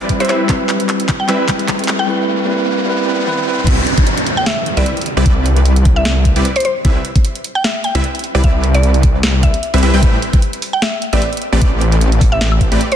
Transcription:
Already playing: G3 C4 E4 B4, riser
0.00 G3 C4 E4 B4 D5, clap, closed hi-hat
0.09 kick, closed hi-hat
0.20 G3 C4 E4 B4 C5 E5, closed hi-hat
0.25 closed hi-hat
0.29 G3 C4 E4 B4 C5 E5, clap, closed hi-hat
0.47 G3 C4 E4 B4 E5, kick, clap, closed hi-hat
0.69 clap, closed hi-hat
0.80 closed hi-hat
0.89 clap, closed hi-hat
1.00 closed hi-hat
1.09 kick, clap, closed hi-hat
1.20 G5
1.27 G3 C4 E4 B4 E5, clap, closed hi-hat
1.48 kick, clap, closed hi-hat
1.59 closed hi-hat
1.68 kick, clap, closed hi-hat
1.79 closed hi-hat
1.84 closed hi-hat
1.88 clap, closed hi-hat
1.99 G5
2.06 G3 C4 E4
2.10 B4
2.46 G3 C4 E4
2.50 B4
2.85 G3 C4 E4
2.89 B4
3.05 G3 C4 E4
3.09 B4
3.25 G3 C4 E4 B4, high tom
3.38 high tom
3.45 G3 C4 E4 B4
3.58 mid tom
3.67 C2 G3 C4 E4 B4 E5, kick, closed hi-hat, crash, downlifter
3.87 closed hi-hat
3.98 kick, closed hi-hat
4.07 closed hi-hat
4.17 closed hi-hat
4.27 closed hi-hat
4.37 G5
4.46 E5, snare, closed hi-hat
4.66 closed hi-hat
4.77 C2 G3 C4 E4 B4 D5 E5, closed hi-hat
4.86 closed hi-hat
4.97 closed hi-hat
5.01 closed hi-hat
5.06 closed hi-hat
5.17 C2 G3 C4 E4 B4 D5
5.26 C2 C4 E4 B4 D5, kick, closed hi-hat
5.46 closed hi-hat
5.57 closed hi-hat
5.66 closed hi-hat
5.76 closed hi-hat
5.85 kick, closed hi-hat
5.96 E5
6.05 snare, closed hi-hat
6.25 kick, closed hi-hat
6.36 C2 G3 C4 E4 B4 D5, closed hi-hat
6.45 closed hi-hat
6.56 C5, closed hi-hat
6.60 closed hi-hat
6.65 C5, closed hi-hat
6.85 C2 G3 C4 E4 B4 E5, kick, closed hi-hat
7.05 closed hi-hat
7.16 kick, closed hi-hat
7.25 closed hi-hat
7.35 closed hi-hat
7.44 closed hi-hat
7.55 G5
7.64 E5, snare, closed hi-hat
7.84 G5, closed hi-hat
7.95 C2 G3 C4 E4 B4 E5, closed hi-hat
8.04 closed hi-hat
8.15 closed hi-hat
8.19 closed hi-hat
8.24 closed hi-hat
8.35 C2 G3 C4 E4 B4 D5
8.44 C2 G3 C4 E4 B4 D5 E5, kick, closed hi-hat
8.64 closed hi-hat
8.74 D5, closed hi-hat
8.83 closed hi-hat
8.94 closed hi-hat
9.03 kick, closed hi-hat
9.23 snare, closed hi-hat
9.43 E5, kick, closed hi-hat
9.54 closed hi-hat
9.63 closed hi-hat
9.74 C2 G3 C4 E4 B4 E5, closed hi-hat
9.78 closed hi-hat
9.83 C2 G3 C4 E4 B4 E5, closed hi-hat
9.93 C2 G3 C4 E4 B4 G5
10.03 A1 A3 C4 G4 B4 E5, kick, closed hi-hat
10.22 closed hi-hat
10.33 kick, closed hi-hat
10.42 closed hi-hat
10.53 closed hi-hat
10.62 open hi-hat
10.73 G5
10.82 E5, snare, closed hi-hat
11.02 closed hi-hat
11.13 A1 A3 C4 G4 B4 D5 E5, closed hi-hat
11.22 closed hi-hat
11.33 closed hi-hat
11.37 closed hi-hat
11.42 closed hi-hat
11.53 A1 A3 C4 G4 B4 D5
11.62 A1 A3 C4 G4 B4 D5, kick, closed hi-hat
11.81 closed hi-hat
11.92 closed hi-hat
12.01 closed hi-hat
12.12 closed hi-hat
12.21 kick, open hi-hat
12.32 E5
12.41 snare, closed hi-hat
12.52 high woodblock
12.61 kick, closed hi-hat
12.72 A1 A3 C4 G4 B4 D5, closed hi-hat
12.81 closed hi-hat
12.92 C5, closed hi-hat

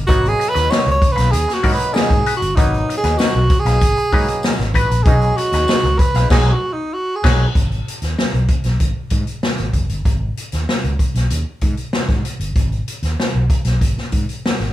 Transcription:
0.07 G#1 F#3 A#3 B3 D#4 F#4 B4 D#5, kick, closed hi-hat
0.25 G#4, closed hi-hat
0.39 muted clean electric guitar stroke, closed hi-hat
0.49 B4
0.54 D#2 D#4 F#4 B4 D#5, snare, closed hi-hat
0.70 D#4 F#4 B4 C#5 D#5, snare, tambourine
0.86 C#2, closed hi-hat
0.91 C#5
1.02 muted clean electric guitar stroke, kick, closed hi-hat
1.12 B4
1.16 B1 D#4 F#4 B4 F5, snare, closed hi-hat
1.31 D#2 G#4, closed hi-hat
1.48 muted clean electric guitar stroke, snare, closed hi-hat
1.53 F#4
1.63 G#2 F#3 A#3 B3 D#4 F#4 B4 D#5, kick, open hi-hat
1.74 B4
1.79 muted clean electric guitar stroke, closed hi-hat
1.93 D#4 F#4 G#4 B4 D#5, snare, tambourine
2.10 G#2, muted clean electric guitar stroke, kick, snare, closed hi-hat
2.26 D#4 F#4 B4 D#5, closed hi-hat
2.37 F#4
2.42 G1, muted clean electric guitar stroke, closed hi-hat
2.55 G#1 F#3 A#3 B3 D#4 F#4 B4 D#5, kick, closed hi-hat
2.74 closed hi-hat
2.89 muted clean electric guitar stroke, closed hi-hat
2.97 G#4
3.04 D#2 D#4 F#4 B4 D#5, snare, closed hi-hat
3.18 D#4 F#4 B4 D#5, snare, tambourine
3.35 B1
3.50 muted clean electric guitar stroke, kick, closed hi-hat
3.59 G#4
3.65 B1 D#4 F#4 B4 F5, snare, closed hi-hat
3.81 G#1, kick, closed hi-hat
3.97 muted clean electric guitar stroke, closed hi-hat
4.12 G#2 F#3 A#3 B3 D#4 F#4 B4 D#5, kick, open hi-hat
4.28 muted clean electric guitar stroke, closed hi-hat
4.43 snare, tambourine
4.59 G#1, muted clean electric guitar stroke, snare, closed hi-hat
4.74 A1 D#4 F#4 B4 D#5, kick, closed hi-hat
4.90 A#1, muted clean electric guitar stroke, closed hi-hat
5.04 B1 F#3 G#3 C#4 D#4 G#4 B4, kick, closed hi-hat
5.08 D#5
5.21 closed hi-hat
5.36 F#4, muted clean electric guitar stroke, closed hi-hat
5.52 D#2 D#4 G#4 B4 D#5, snare, closed hi-hat
5.68 D#4 G#4 B4 D#5, snare, tambourine
5.83 C#2, closed hi-hat
5.99 B4, muted clean electric guitar stroke, kick, closed hi-hat
6.14 B1 D#4 G#4 B4 F5, snare, closed hi-hat
6.30 B1 F#3 G#3 D#4 G#4 B4, kick, snare, crash
6.52 F#4
6.73 D#4
6.93 F#4
7.16 G#4
7.24 B1 F#3 G#3 D#4 G#4 B4 D#5, kick, snare, crash
7.55 G#1, kick, closed hi-hat
7.72 closed hi-hat
7.88 closed hi-hat
8.02 D#2, snare, closed hi-hat
8.19 snare
8.33 B1, closed hi-hat
8.48 kick, closed hi-hat
8.64 B1, snare, closed hi-hat
8.80 G#1, kick, closed hi-hat
9.10 G#2, kick, closed hi-hat
9.27 closed hi-hat
9.43 snare
9.58 G#1, snare, closed hi-hat
9.73 F#1, kick, closed hi-hat
9.89 G1, closed hi-hat
10.05 G#1, kick, closed hi-hat
10.37 closed hi-hat
10.52 D#2, snare, closed hi-hat
10.69 snare
10.84 C#2, closed hi-hat
10.99 kick, closed hi-hat
11.15 B1, snare, closed hi-hat
11.30 D#2, closed hi-hat
11.61 G#2, kick, closed hi-hat
11.77 closed hi-hat
11.93 snare
12.08 G#2, kick, snare, closed hi-hat
12.25 closed hi-hat
12.40 G1, closed hi-hat
12.56 G#1, kick, closed hi-hat
12.72 closed hi-hat
12.88 closed hi-hat
13.03 D#2, snare, closed hi-hat
13.20 snare
13.34 B1
13.50 kick, closed hi-hat
13.65 B1, snare, closed hi-hat
13.81 G#1, kick, closed hi-hat
13.98 snare
14.12 G#2, kick, closed hi-hat
14.29 closed hi-hat
14.46 snare
14.59 G#1, snare, closed hi-hat

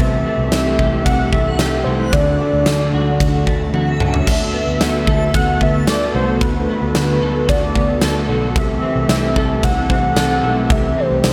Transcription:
Already playing: E3 A3 C4 G4 A4
0.00 C2 C3 E5
0.26 A3
0.38 C2
0.51 C2 E4, snare, ride, tambourine
0.79 C2 G4, kick
1.05 C2 E4 F#5, kick, ride
1.32 C2 A3 E5, kick
1.59 C2 G4, snare, ride, tambourine
1.84 C2 E4 C5
2.13 D2 D3 D4 F#4 D5, kick, ride
2.40 A3
2.53 D2
2.66 D2, snare, ride, tambourine
2.94 D2 F#4
3.20 D2, kick, ride
3.47 D2 A3, kick
3.74 D2 F#4, high tom
4.00 C#2 C#4, mid tom
4.14 floor tom
4.26 D2 D3 A3 B3 F#4 A4, kick, crash
4.30 E5
4.53 B3
4.67 D2
4.81 D2 F#4, snare, ride, tambourine
5.07 D2 A4, kick
5.34 D2 F#4 F#5, kick, ride
5.61 D2 B3 E5, kick
5.87 D2 A4 D5, snare, ride, tambourine
6.14 C2 F#4 C5
6.41 D2 D3 B4, kick, ride
6.69 B3
6.82 D2
6.94 D2 F#4, snare, ride, tambourine
7.22 D2 A4
7.48 D2 F#4 D5, kick, ride
7.75 D2 B3, kick
8.01 D2 A4, snare, ride, tambourine
8.29 B1 F#4
8.55 C2 C3 E3 A3 C4 G4 E5, kick, ride
8.82 C4
8.96 C2
9.08 C2 E4, snare, ride, tambourine
9.36 C2 A4, kick
9.63 C2 E4 F#5, kick, ride
9.89 C2 C4, kick
10.16 C2 A4, snare, ride, tambourine
10.43 B1 E4
10.70 C2 C3 E5, kick, ride
10.97 C4 C5
11.10 C2
11.23 C2 E4, snare, ride, tambourine

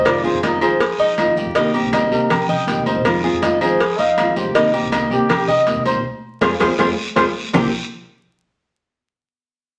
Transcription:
Already playing: C5
0.05 F2 C3 D#3 G#3 C4 F4 D5, cowbell, high conga, low agogo, long guiro, claves
0.23 D#3 G#3 C4 F4 G#4 C5, high conga
0.33 F2
0.42 D#3 G#3 C4 F4 A#4 D#5, cowbell, high conga, low agogo, short guiro
0.61 D#3 F3 G#3 C4 F4 G#4 C5, high conga, low agogo, short guiro, claves
0.80 muted nylon-string guitar stroke, cowbell, high conga, long guiro
0.99 F3 D#4, high conga, low agogo
1.17 D#3 G#3 C4 F4, cowbell, high conga, low timbale, low agogo, short guiro, claves
1.27 F3
1.37 G4, high conga, short guiro
1.46 G2
1.55 C2 C3 D#3 A#3 C4 D#4 G4, cowbell, high conga, low agogo, long guiro
1.74 D#3 A#3 C4 G4, high conga, low agogo
1.83 C2
1.93 D#3 A#3 C4 G4 D#5, cowbell, high conga, low agogo, short guiro, claves
2.11 C3 D#3 A#3 C4 G4 A#4, high conga, short guiro
2.30 G4, muted nylon-string guitar stroke, cowbell, high conga, low conga, low agogo, long guiro, claves
2.48 C3 D#5 G5, high conga, low conga, low agogo
2.67 D#3 A#3 C4 G4, cowbell, high conga, short guiro
2.77 C3
2.86 C5 D#5, high conga, low agogo, short guiro
2.96 C2
3.05 F2 C3 D#3 G#3 C4 F4, cowbell, high conga, low agogo, long guiro, claves
3.24 D#3 G#3 C4 F4 G#4, high conga
3.33 F2
3.42 D#3 G#3 C4 F4 D#5, cowbell, high conga, low agogo, short guiro
3.61 D#3 F3 G#3 C4 F4 G#4 C5, high conga, low agogo, short guiro, claves
3.80 muted nylon-string guitar stroke, cowbell, high conga, long guiro
3.98 F3 D#4 F5, high conga, low agogo
4.17 D#3 G#3 C4 F4, cowbell, high conga, low timbale, low agogo, short guiro, claves
4.27 F3
4.36 G4 C5, high conga, short guiro
4.45 D2
4.55 C2 C3 D#3 A#3 C4 D#4 G4, cowbell, high conga, low agogo, long guiro
4.73 D#3 A#3 C4 G4, high conga, low agogo
4.82 C2
4.92 D#3 A#3 C4 G4 D#5, cowbell, high conga, low agogo, short guiro, claves
5.10 C3 D#3 A#3 C4 G4, high conga, short guiro
5.29 G4, muted nylon-string guitar stroke, cowbell, high conga, low conga, low agogo, long guiro, claves
5.47 C3 D#5, high conga, low conga, low agogo
5.66 D#3 A#3 C4 G4, cowbell, high conga, short guiro
5.76 C3
5.85 C5, high conga, low agogo, short guiro
5.95 C2
6.41 F2 F3 G#3 C4 F4 G#4 C5, cowbell, high conga, high timbale, long guiro, claves
6.60 F2 F3 G#3 C4 F4 G#4 C5, cowbell, high conga, high timbale, long guiro, claves
6.79 F2 F3 G#3 C4 F4 G#4 C5, cowbell, high conga, high timbale, long guiro, claves
7.16 F2 F3 G#3 C4 F4 G#4 C5, cowbell, high conga, high timbale, long guiro, claves
7.53 C2 C3 D#3 A#3 C4 G4 A#4, low bongo, low conga, low timbale, long guiro, claves

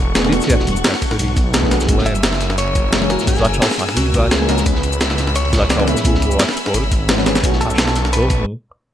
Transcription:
Already playing: E1 E3 A3 B3 D4 F#4 A4 F#5 C#6
0.14 E3 A3 B3 D4 G#4, snare, closed hi-hat, ride, cabasa
0.23 E3 A3 B3 D4 G#4, snare
0.31 E3 A3 B3 D4 F#4, snare, closed hi-hat, ride, cabasa
0.42 snare, cabasa
0.47 E3 A3 B3, kick, closed hi-hat, ride, cabasa
0.51 D4 F#4
0.59 E1, snare
0.67 closed hi-hat, ride, cabasa
0.76 cabasa
0.84 snare, closed hi-hat, open hi-hat, cabasa
0.94 snare
1.02 kick, closed hi-hat, ride, cabasa
1.11 snare
1.19 B1, closed hi-hat, ride, cabasa
1.28 ride
1.37 kick, closed hi-hat, ride, cabasa
1.53 E3 A3 B3 D4 G#4, snare, closed hi-hat, ride, cabasa
1.62 E3 A3 B3 D4 G#4, kick, snare
1.70 B1 E3 A3 B3 D4 F#4, snare, closed hi-hat, ride, cabasa
1.80 snare, cabasa
1.86 F#1 E3 G#3 A#3 A#4 G#5 E6, kick, closed hi-hat, ride, cabasa
1.90 C#4 F#4
1.99 snare
2.06 E5, closed hi-hat, ride, cabasa
2.15 ride, cabasa
2.23 snare, closed hi-hat, ride, cabasa
2.33 snare
2.40 snare, closed hi-hat, ride, cabasa
2.50 snare
2.58 C#5, closed hi-hat, ride, cabasa
2.67 ride
2.75 kick, closed hi-hat, ride, cabasa
2.91 E3 G#3 A#3 C#4 G#4, snare, closed hi-hat, ride, cabasa
3.00 E3 G#3 A#3 C#4 G#4, snare
3.09 E3 G#3 A#3 C#4 F#4 A#4, snare, closed hi-hat, ride, cabasa
3.19 snare, cabasa
3.25 E3 G#3 A#3 G#4, kick, closed hi-hat, ride, cabasa
3.29 C#4 F#4
3.37 F#1, snare
3.45 closed hi-hat, ride, cabasa
3.54 cabasa
3.62 snare, closed hi-hat, open hi-hat, cabasa
3.71 snare
3.79 closed hi-hat, ride, cabasa
3.89 snare
3.97 C#2 F#4, closed hi-hat, ride, cabasa
4.06 ride
4.14 kick, closed hi-hat, ride, cabasa
4.30 E3 G#3 A#3 C#4 G#4, snare, closed hi-hat, ride, cabasa
4.39 E3 G#3 A#3 C#4 G#4, snare
4.47 C#2 E3 G#3 A#3 C#4 F#4 A#4, snare, closed hi-hat, ride, cabasa
4.58 snare, cabasa
4.63 C#2 E3 G#3 B3 C#4 B4 B5, kick, closed hi-hat, ride, cabasa
4.68 C#4 G#4
4.76 snare
4.83 closed hi-hat, ride, cabasa
4.93 ride, cabasa
5.01 snare, closed hi-hat, ride, cabasa
5.09 snare
5.18 snare, closed hi-hat, ride, cabasa
5.27 snare
5.35 C#5, closed hi-hat, ride, cabasa
5.45 ride
5.53 kick, snare, closed hi-hat, ride, cabasa
5.63 snare
5.69 E3 G#3 B3 C#4 B4 D5, snare, closed hi-hat, ride, cabasa
5.78 E3 G#3 B3 C#4 B4, snare
5.86 E3 G#3 B3 C#4 G#4 E5, snare, closed hi-hat, ride, cabasa
5.97 snare, cabasa
6.02 E3 G#3 B3, kick, closed hi-hat, ride, cabasa
6.06 C#4 G#4
6.14 C#2, snare
6.22 closed hi-hat, ride, cabasa
6.31 cabasa
6.39 snare, closed hi-hat, open hi-hat, cabasa
6.49 snare
6.57 closed hi-hat, ride, cabasa
6.66 snare
6.74 G#1, closed hi-hat, ride, cabasa
6.84 ride
6.92 kick, closed hi-hat, ride, cabasa
7.07 E3 G#3 B3 C#4 B4, snare, closed hi-hat, ride, cabasa
7.17 E3 G#3 B3 C#4 B4, snare
7.25 G#1 E3 G#3 B3 C#4 G#4, snare, closed hi-hat, ride, cabasa
7.35 snare, ride, cabasa
7.41 B1 D3 A3 B3 A5 C#6, kick, closed hi-hat, ride, cabasa
7.45 C#4 F#4
7.53 snare
7.61 A4, closed hi-hat, ride, cabasa
7.70 ride, cabasa
7.78 snare, closed hi-hat, ride, cabasa
7.87 snare
7.96 snare, closed hi-hat, ride, cabasa
8.05 snare
8.13 B4, closed hi-hat, ride, cabasa
8.22 ride
8.30 kick, closed hi-hat, ride, cabasa

